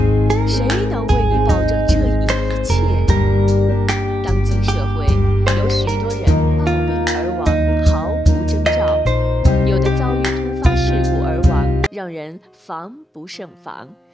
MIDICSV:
0, 0, Header, 1, 6, 480
1, 0, Start_track
1, 0, Key_signature, -3, "major"
1, 0, Tempo, 795650
1, 1865, Time_signature, 4, 2, 24, 8
1, 7157, End_track
2, 0, Start_track
2, 0, Title_t, "Felt piano"
2, 0, Program_c, 0, 0
2, 3778, Note_on_c, 0, 58, 57
2, 3791, Note_on_c, 0, 65, 52
2, 3803, Note_on_c, 0, 75, 65
2, 3887, Control_c, 0, 64, 127
2, 5677, Note_off_c, 0, 58, 0
2, 5683, Note_off_c, 0, 65, 0
2, 5689, Note_off_c, 0, 75, 0
2, 5690, Note_on_c, 0, 60, 59
2, 5704, Note_on_c, 0, 79, 56
2, 5711, Control_c, 0, 64, 0
2, 5713, Note_on_c, 0, 75, 69
2, 5829, Control_c, 0, 64, 127
2, 7157, Note_off_c, 0, 60, 0
2, 7157, Note_off_c, 0, 75, 0
2, 7157, Note_off_c, 0, 79, 0
2, 7157, End_track
3, 0, Start_track
3, 0, Title_t, "Clean electric guitar"
3, 0, Program_c, 1, 27
3, 0, Note_on_c, 1, 68, 86
3, 180, Note_off_c, 1, 68, 0
3, 182, Note_on_c, 1, 70, 101
3, 656, Note_off_c, 1, 70, 0
3, 658, Note_on_c, 1, 68, 83
3, 900, Note_on_c, 1, 63, 77
3, 909, Note_off_c, 1, 68, 0
3, 1387, Note_on_c, 1, 72, 97
3, 1397, Note_off_c, 1, 63, 0
3, 1626, Note_off_c, 1, 72, 0
3, 1628, Note_on_c, 1, 70, 85
3, 1862, Note_off_c, 1, 70, 0
3, 1869, Note_on_c, 1, 70, 93
3, 2346, Note_off_c, 1, 70, 0
3, 2349, Note_on_c, 1, 67, 82
3, 2818, Note_off_c, 1, 67, 0
3, 2825, Note_on_c, 1, 67, 83
3, 3296, Note_off_c, 1, 67, 0
3, 3298, Note_on_c, 1, 72, 86
3, 3541, Note_off_c, 1, 72, 0
3, 3543, Note_on_c, 1, 70, 83
3, 4022, Note_on_c, 1, 65, 83
3, 4038, Note_off_c, 1, 70, 0
3, 4501, Note_off_c, 1, 65, 0
3, 4504, Note_on_c, 1, 63, 79
3, 5200, Note_off_c, 1, 63, 0
3, 5227, Note_on_c, 1, 75, 95
3, 5468, Note_off_c, 1, 75, 0
3, 5470, Note_on_c, 1, 72, 86
3, 5948, Note_on_c, 1, 67, 89
3, 5961, Note_off_c, 1, 72, 0
3, 6402, Note_off_c, 1, 67, 0
3, 6431, Note_on_c, 1, 65, 86
3, 7123, Note_off_c, 1, 65, 0
3, 7157, End_track
4, 0, Start_track
4, 0, Title_t, "Steel-string acoustic guitar"
4, 0, Program_c, 2, 25
4, 0, Note_on_c, 2, 44, 69
4, 0, Note_on_c, 2, 51, 69
4, 0, Note_on_c, 2, 56, 68
4, 0, Note_on_c, 2, 60, 76
4, 0, Note_on_c, 2, 63, 75
4, 0, Note_on_c, 2, 68, 71
4, 304, Note_off_c, 2, 68, 0
4, 310, Note_off_c, 2, 63, 0
4, 311, Note_on_c, 2, 68, 49
4, 313, Note_off_c, 2, 44, 0
4, 315, Note_off_c, 2, 51, 0
4, 316, Note_off_c, 2, 56, 0
4, 317, Note_off_c, 2, 60, 0
4, 318, Note_on_c, 2, 63, 45
4, 325, Note_on_c, 2, 60, 48
4, 330, Note_on_c, 2, 56, 44
4, 780, Note_off_c, 2, 68, 0
4, 787, Note_on_c, 2, 68, 49
4, 788, Note_off_c, 2, 63, 0
4, 793, Note_off_c, 2, 60, 0
4, 795, Note_on_c, 2, 63, 44
4, 799, Note_off_c, 2, 56, 0
4, 800, Note_on_c, 2, 60, 39
4, 806, Note_on_c, 2, 56, 39
4, 1130, Note_off_c, 2, 56, 0
4, 1136, Note_off_c, 2, 60, 0
4, 1138, Note_on_c, 2, 56, 56
4, 1140, Note_off_c, 2, 68, 0
4, 1141, Note_off_c, 2, 63, 0
4, 1144, Note_on_c, 2, 60, 54
4, 1148, Note_on_c, 2, 63, 62
4, 1153, Note_on_c, 2, 68, 59
4, 1365, Note_off_c, 2, 56, 0
4, 1372, Note_off_c, 2, 60, 0
4, 1372, Note_on_c, 2, 56, 51
4, 1379, Note_off_c, 2, 63, 0
4, 1379, Note_on_c, 2, 60, 58
4, 1383, Note_off_c, 2, 68, 0
4, 1386, Note_on_c, 2, 63, 56
4, 1390, Note_on_c, 2, 68, 62
4, 1606, Note_off_c, 2, 56, 0
4, 1613, Note_off_c, 2, 60, 0
4, 1613, Note_on_c, 2, 56, 55
4, 1618, Note_off_c, 2, 63, 0
4, 1620, Note_on_c, 2, 60, 56
4, 1623, Note_off_c, 2, 68, 0
4, 1625, Note_on_c, 2, 63, 56
4, 1630, Note_on_c, 2, 68, 67
4, 1851, Note_on_c, 2, 43, 66
4, 1855, Note_off_c, 2, 56, 0
4, 1855, Note_on_c, 2, 50, 65
4, 1857, Note_off_c, 2, 60, 0
4, 1857, Note_on_c, 2, 55, 77
4, 1859, Note_off_c, 2, 63, 0
4, 1859, Note_on_c, 2, 58, 63
4, 1862, Note_off_c, 2, 68, 0
4, 1862, Note_on_c, 2, 62, 74
4, 1864, Note_on_c, 2, 67, 69
4, 2217, Note_off_c, 2, 67, 0
4, 2223, Note_off_c, 2, 62, 0
4, 2224, Note_on_c, 2, 67, 45
4, 2229, Note_off_c, 2, 58, 0
4, 2230, Note_off_c, 2, 43, 0
4, 2230, Note_on_c, 2, 62, 47
4, 2232, Note_off_c, 2, 50, 0
4, 2233, Note_off_c, 2, 55, 0
4, 2236, Note_on_c, 2, 58, 43
4, 2241, Note_on_c, 2, 55, 41
4, 2701, Note_off_c, 2, 67, 0
4, 2708, Note_off_c, 2, 62, 0
4, 2708, Note_on_c, 2, 67, 46
4, 2715, Note_on_c, 2, 62, 41
4, 2719, Note_off_c, 2, 55, 0
4, 2719, Note_off_c, 2, 58, 0
4, 2721, Note_on_c, 2, 58, 44
4, 2726, Note_on_c, 2, 55, 36
4, 3050, Note_off_c, 2, 55, 0
4, 3057, Note_off_c, 2, 58, 0
4, 3057, Note_on_c, 2, 55, 53
4, 3060, Note_off_c, 2, 67, 0
4, 3064, Note_off_c, 2, 62, 0
4, 3064, Note_on_c, 2, 58, 54
4, 3070, Note_on_c, 2, 62, 53
4, 3076, Note_on_c, 2, 67, 55
4, 3286, Note_off_c, 2, 55, 0
4, 3293, Note_off_c, 2, 58, 0
4, 3294, Note_on_c, 2, 55, 53
4, 3301, Note_off_c, 2, 62, 0
4, 3301, Note_on_c, 2, 58, 57
4, 3304, Note_off_c, 2, 67, 0
4, 3308, Note_on_c, 2, 62, 54
4, 3311, Note_on_c, 2, 67, 59
4, 3526, Note_off_c, 2, 55, 0
4, 3533, Note_on_c, 2, 55, 53
4, 3534, Note_off_c, 2, 58, 0
4, 3539, Note_off_c, 2, 62, 0
4, 3541, Note_on_c, 2, 58, 55
4, 3545, Note_off_c, 2, 67, 0
4, 3546, Note_on_c, 2, 62, 56
4, 3552, Note_on_c, 2, 67, 53
4, 3774, Note_off_c, 2, 58, 0
4, 3775, Note_on_c, 2, 51, 66
4, 3776, Note_off_c, 2, 55, 0
4, 3778, Note_on_c, 2, 53, 70
4, 3782, Note_off_c, 2, 62, 0
4, 3782, Note_on_c, 2, 58, 74
4, 3784, Note_off_c, 2, 67, 0
4, 3785, Note_on_c, 2, 63, 75
4, 3787, Note_on_c, 2, 70, 70
4, 4139, Note_off_c, 2, 70, 0
4, 4146, Note_on_c, 2, 70, 44
4, 4147, Note_off_c, 2, 63, 0
4, 4152, Note_off_c, 2, 51, 0
4, 4153, Note_off_c, 2, 53, 0
4, 4155, Note_off_c, 2, 58, 0
4, 4155, Note_on_c, 2, 63, 42
4, 4163, Note_on_c, 2, 58, 40
4, 4623, Note_off_c, 2, 70, 0
4, 4630, Note_on_c, 2, 70, 44
4, 4637, Note_off_c, 2, 63, 0
4, 4639, Note_on_c, 2, 63, 42
4, 4640, Note_off_c, 2, 58, 0
4, 4647, Note_on_c, 2, 58, 39
4, 4977, Note_off_c, 2, 58, 0
4, 4977, Note_on_c, 2, 53, 50
4, 4981, Note_off_c, 2, 70, 0
4, 4983, Note_off_c, 2, 63, 0
4, 4984, Note_on_c, 2, 58, 56
4, 4990, Note_on_c, 2, 63, 61
4, 4997, Note_on_c, 2, 70, 58
4, 5212, Note_off_c, 2, 53, 0
4, 5219, Note_off_c, 2, 58, 0
4, 5219, Note_on_c, 2, 53, 57
4, 5225, Note_off_c, 2, 63, 0
4, 5227, Note_on_c, 2, 58, 55
4, 5231, Note_off_c, 2, 70, 0
4, 5232, Note_on_c, 2, 63, 67
4, 5237, Note_on_c, 2, 70, 63
4, 5451, Note_off_c, 2, 53, 0
4, 5458, Note_off_c, 2, 58, 0
4, 5458, Note_on_c, 2, 53, 58
4, 5463, Note_off_c, 2, 63, 0
4, 5465, Note_on_c, 2, 58, 57
4, 5468, Note_off_c, 2, 70, 0
4, 5470, Note_on_c, 2, 63, 61
4, 5476, Note_on_c, 2, 70, 67
4, 5698, Note_on_c, 2, 48, 68
4, 5701, Note_off_c, 2, 53, 0
4, 5703, Note_off_c, 2, 63, 0
4, 5704, Note_off_c, 2, 58, 0
4, 5704, Note_on_c, 2, 55, 73
4, 5706, Note_on_c, 2, 60, 67
4, 5710, Note_off_c, 2, 70, 0
4, 5710, Note_on_c, 2, 63, 81
4, 5712, Note_on_c, 2, 67, 76
4, 6066, Note_off_c, 2, 67, 0
4, 6073, Note_off_c, 2, 48, 0
4, 6073, Note_on_c, 2, 67, 54
4, 6074, Note_off_c, 2, 63, 0
4, 6076, Note_off_c, 2, 55, 0
4, 6077, Note_off_c, 2, 60, 0
4, 6081, Note_on_c, 2, 63, 44
4, 6090, Note_on_c, 2, 60, 42
4, 6547, Note_off_c, 2, 67, 0
4, 6554, Note_on_c, 2, 67, 50
4, 6564, Note_off_c, 2, 63, 0
4, 6566, Note_on_c, 2, 63, 45
4, 6571, Note_off_c, 2, 60, 0
4, 6574, Note_on_c, 2, 60, 37
4, 6898, Note_off_c, 2, 60, 0
4, 6899, Note_on_c, 2, 55, 55
4, 6903, Note_off_c, 2, 67, 0
4, 6906, Note_off_c, 2, 63, 0
4, 6906, Note_on_c, 2, 60, 54
4, 6913, Note_on_c, 2, 63, 57
4, 6917, Note_on_c, 2, 67, 68
4, 7129, Note_off_c, 2, 55, 0
4, 7136, Note_off_c, 2, 60, 0
4, 7137, Note_on_c, 2, 55, 57
4, 7143, Note_off_c, 2, 63, 0
4, 7148, Note_off_c, 2, 67, 0
4, 7157, Note_off_c, 2, 55, 0
4, 7157, End_track
5, 0, Start_track
5, 0, Title_t, "Fingered electric bass"
5, 0, Program_c, 3, 33
5, 0, Note_on_c, 3, 32, 97
5, 640, Note_off_c, 3, 32, 0
5, 663, Note_on_c, 3, 32, 86
5, 1120, Note_off_c, 3, 32, 0
5, 1141, Note_on_c, 3, 32, 83
5, 1599, Note_off_c, 3, 32, 0
5, 1625, Note_on_c, 3, 29, 76
5, 1846, Note_off_c, 3, 29, 0
5, 1862, Note_on_c, 3, 31, 89
5, 2559, Note_off_c, 3, 31, 0
5, 2585, Note_on_c, 3, 31, 77
5, 3041, Note_off_c, 3, 31, 0
5, 3063, Note_on_c, 3, 31, 75
5, 3783, Note_on_c, 3, 39, 90
5, 3792, Note_off_c, 3, 31, 0
5, 4480, Note_off_c, 3, 39, 0
5, 4504, Note_on_c, 3, 39, 81
5, 4960, Note_off_c, 3, 39, 0
5, 4984, Note_on_c, 3, 39, 81
5, 5440, Note_off_c, 3, 39, 0
5, 5461, Note_on_c, 3, 34, 83
5, 5683, Note_off_c, 3, 34, 0
5, 5703, Note_on_c, 3, 36, 97
5, 6399, Note_off_c, 3, 36, 0
5, 6424, Note_on_c, 3, 36, 86
5, 6880, Note_off_c, 3, 36, 0
5, 6901, Note_on_c, 3, 36, 82
5, 7157, Note_off_c, 3, 36, 0
5, 7157, End_track
6, 0, Start_track
6, 0, Title_t, "Drums"
6, 181, Note_on_c, 9, 82, 47
6, 241, Note_off_c, 9, 82, 0
6, 421, Note_on_c, 9, 26, 106
6, 426, Note_on_c, 9, 82, 73
6, 482, Note_off_c, 9, 26, 0
6, 486, Note_off_c, 9, 82, 0
6, 657, Note_on_c, 9, 82, 42
6, 663, Note_on_c, 9, 36, 76
6, 717, Note_off_c, 9, 82, 0
6, 724, Note_off_c, 9, 36, 0
6, 901, Note_on_c, 9, 82, 62
6, 902, Note_on_c, 9, 36, 83
6, 962, Note_off_c, 9, 36, 0
6, 962, Note_off_c, 9, 82, 0
6, 1138, Note_on_c, 9, 82, 51
6, 1140, Note_on_c, 9, 36, 88
6, 1198, Note_off_c, 9, 82, 0
6, 1200, Note_off_c, 9, 36, 0
6, 1380, Note_on_c, 9, 26, 101
6, 1380, Note_on_c, 9, 82, 56
6, 1440, Note_off_c, 9, 26, 0
6, 1441, Note_off_c, 9, 82, 0
6, 1512, Note_on_c, 9, 26, 29
6, 1572, Note_off_c, 9, 26, 0
6, 1622, Note_on_c, 9, 82, 42
6, 1682, Note_off_c, 9, 82, 0
6, 1859, Note_on_c, 9, 82, 62
6, 1861, Note_on_c, 9, 36, 96
6, 1919, Note_off_c, 9, 82, 0
6, 1921, Note_off_c, 9, 36, 0
6, 2099, Note_on_c, 9, 82, 47
6, 2160, Note_off_c, 9, 82, 0
6, 2344, Note_on_c, 9, 26, 101
6, 2349, Note_on_c, 9, 82, 69
6, 2404, Note_off_c, 9, 26, 0
6, 2409, Note_off_c, 9, 82, 0
6, 2579, Note_on_c, 9, 82, 39
6, 2639, Note_off_c, 9, 82, 0
6, 2720, Note_on_c, 9, 82, 46
6, 2780, Note_off_c, 9, 82, 0
6, 2826, Note_on_c, 9, 82, 63
6, 2887, Note_off_c, 9, 82, 0
6, 3063, Note_on_c, 9, 36, 85
6, 3065, Note_on_c, 9, 82, 51
6, 3123, Note_off_c, 9, 36, 0
6, 3125, Note_off_c, 9, 82, 0
6, 3305, Note_on_c, 9, 26, 99
6, 3306, Note_on_c, 9, 82, 60
6, 3366, Note_off_c, 9, 26, 0
6, 3366, Note_off_c, 9, 82, 0
6, 3438, Note_on_c, 9, 26, 31
6, 3498, Note_off_c, 9, 26, 0
6, 3551, Note_on_c, 9, 82, 43
6, 3611, Note_off_c, 9, 82, 0
6, 3680, Note_on_c, 9, 82, 49
6, 3741, Note_off_c, 9, 82, 0
6, 3784, Note_on_c, 9, 36, 98
6, 3784, Note_on_c, 9, 82, 62
6, 3844, Note_off_c, 9, 36, 0
6, 3845, Note_off_c, 9, 82, 0
6, 4022, Note_on_c, 9, 82, 47
6, 4083, Note_off_c, 9, 82, 0
6, 4265, Note_on_c, 9, 26, 105
6, 4270, Note_on_c, 9, 82, 68
6, 4325, Note_off_c, 9, 26, 0
6, 4330, Note_off_c, 9, 82, 0
6, 4500, Note_on_c, 9, 82, 40
6, 4505, Note_on_c, 9, 36, 76
6, 4560, Note_off_c, 9, 82, 0
6, 4566, Note_off_c, 9, 36, 0
6, 4743, Note_on_c, 9, 82, 63
6, 4744, Note_on_c, 9, 36, 83
6, 4803, Note_off_c, 9, 82, 0
6, 4805, Note_off_c, 9, 36, 0
6, 4983, Note_on_c, 9, 36, 91
6, 4983, Note_on_c, 9, 82, 50
6, 5043, Note_off_c, 9, 36, 0
6, 5043, Note_off_c, 9, 82, 0
6, 5116, Note_on_c, 9, 82, 51
6, 5177, Note_off_c, 9, 82, 0
6, 5225, Note_on_c, 9, 26, 100
6, 5226, Note_on_c, 9, 82, 58
6, 5286, Note_off_c, 9, 26, 0
6, 5286, Note_off_c, 9, 82, 0
6, 5356, Note_on_c, 9, 26, 29
6, 5417, Note_off_c, 9, 26, 0
6, 5468, Note_on_c, 9, 82, 45
6, 5528, Note_off_c, 9, 82, 0
6, 5700, Note_on_c, 9, 82, 65
6, 5703, Note_on_c, 9, 36, 101
6, 5760, Note_off_c, 9, 82, 0
6, 5763, Note_off_c, 9, 36, 0
6, 5941, Note_on_c, 9, 82, 48
6, 6001, Note_off_c, 9, 82, 0
6, 6181, Note_on_c, 9, 26, 108
6, 6186, Note_on_c, 9, 82, 72
6, 6242, Note_off_c, 9, 26, 0
6, 6246, Note_off_c, 9, 82, 0
6, 6417, Note_on_c, 9, 82, 40
6, 6424, Note_on_c, 9, 36, 84
6, 6477, Note_off_c, 9, 82, 0
6, 6484, Note_off_c, 9, 36, 0
6, 6661, Note_on_c, 9, 82, 63
6, 6721, Note_off_c, 9, 82, 0
6, 6897, Note_on_c, 9, 82, 50
6, 6901, Note_on_c, 9, 36, 88
6, 6957, Note_off_c, 9, 82, 0
6, 6962, Note_off_c, 9, 36, 0
6, 7157, End_track
0, 0, End_of_file